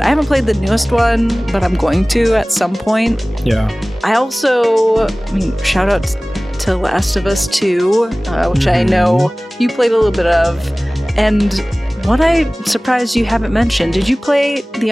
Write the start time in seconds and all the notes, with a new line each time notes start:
Already playing: A#1 G#3 C#4 G#4 A#4 D#5
0.02 A#5, snare, closed hi-hat, shekere
0.22 F5, cross-stick, closed hi-hat, shekere
0.35 C#2, shekere
0.53 C#6, closed hi-hat, shekere
0.67 closed hi-hat, shekere
0.85 closed hi-hat, shekere
0.98 G#1 C#4 F4 G#4 A#4, kick, shekere
1.17 shekere
1.29 snare, closed hi-hat, shekere
1.48 C#4 F4 G#4 A#4, closed hi-hat, shekere
1.61 A#1 C#4 F4 G#4 A#4, kick, shekere
1.80 closed hi-hat, shekere
1.93 G#1 F#4 G#4 B4 D#5, kick, closed hi-hat, shekere
2.11 B3 D#4 F#4 A#4, closed hi-hat
2.25 C#5, shekere
2.43 C#5, shekere
2.56 D#5, snare, closed hi-hat, shekere
2.74 C#5, cross-stick, closed hi-hat, shekere
2.88 shekere
3.06 G#1 B5, cross-stick, closed hi-hat, shekere
3.19 closed hi-hat, shekere
3.37 closed hi-hat
3.51 C#5, kick, shekere
3.69 G#1 B3 D#4 F#4 A#4 C#5, shekere
3.82 snare, closed hi-hat, shekere
4.01 closed hi-hat, shekere
4.15 B4, shekere
4.32 B4, closed hi-hat, shekere
4.45 G3 D#4 C#5, closed hi-hat, shekere
4.64 C#4 F4 G4 C#5, closed hi-hat, shekere
4.77 A#4, shekere
4.96 D#1 A#4, shekere
5.08 snare, closed hi-hat, shekere
5.27 cross-stick, closed hi-hat, shekere
5.41 G1 G4, shekere
5.58 C#5 F5, closed hi-hat, shekere
5.72 G1, closed hi-hat, shekere
5.90 closed hi-hat, shekere
6.03 G1 C#4 F4 G4 C#5, kick, shekere
6.21 C#5, shekere
6.35 G1 C#4 F4 G4 A#4, snare, closed hi-hat, shekere
6.54 closed hi-hat, shekere
6.67 B3 D#4 F#4 B4, kick, shekere
6.85 A#4, closed hi-hat, shekere
6.98 G#1 G#3 F#4 G#4 B4 D#5, kick, closed hi-hat, shekere
7.17 B3 D#4 F#4 A#4, closed hi-hat
7.30 C#5, shekere
7.48 C#5, shekere
7.61 snare, closed hi-hat, shekere
7.74 D#5
7.80 C#5, cross-stick, closed hi-hat, shekere
7.93 shekere
8.11 G#1 B5, cross-stick, closed hi-hat, shekere
8.25 closed hi-hat, shekere
8.43 closed hi-hat
8.56 kick, shekere
8.74 G#1 B3 D#4 F#4 A#4, shekere
8.88 snare, closed hi-hat, shekere
9.06 closed hi-hat, shekere
9.19 B4, shekere
9.38 B4, closed hi-hat, shekere
9.51 C#4 G#4 A#4, closed hi-hat, shekere
9.69 C#4 F4 G#4 C#5, closed hi-hat, shekere
9.82 A#4 A#5, shekere
10.00 A#1 F5, shekere
10.14 snare, closed hi-hat, shekere
10.32 cross-stick, closed hi-hat, shekere
10.45 C#2, shekere
10.64 C#6, closed hi-hat, shekere
10.77 closed hi-hat, shekere
10.96 closed hi-hat, shekere
11.09 G#1 C#4 F4 G#4 A#4, kick, shekere
11.27 shekere
11.40 snare, closed hi-hat, shekere
11.58 C#4 F4 G#4 A#4, closed hi-hat, shekere
11.72 A#1 C#4 F4 G#4 A#4, kick, shekere
11.90 closed hi-hat, shekere
12.03 G#1 G#3 F#4 G#4 B4 D#5, kick, closed hi-hat, shekere
12.22 B3 D#4 F#4 A#4, closed hi-hat
12.35 C#5, shekere
12.53 C#5, shekere
12.67 snare, closed hi-hat, shekere
12.85 C#5, cross-stick, closed hi-hat, shekere
12.99 shekere
13.16 G#1 D#5 B5, closed hi-hat, shekere
13.30 cross-stick, closed hi-hat, shekere
13.62 C#5, kick, shekere
13.79 G#1 B3 D#4 F#4 A#4 C#5, shekere
13.93 closed hi-hat, shekere
14.02 snare
14.11 closed hi-hat, shekere
14.24 B4, shekere
14.43 B4, closed hi-hat, shekere
14.56 G3 D#4 C#5, closed hi-hat, shekere
14.74 C#4 F4 G4 C#5, closed hi-hat, shekere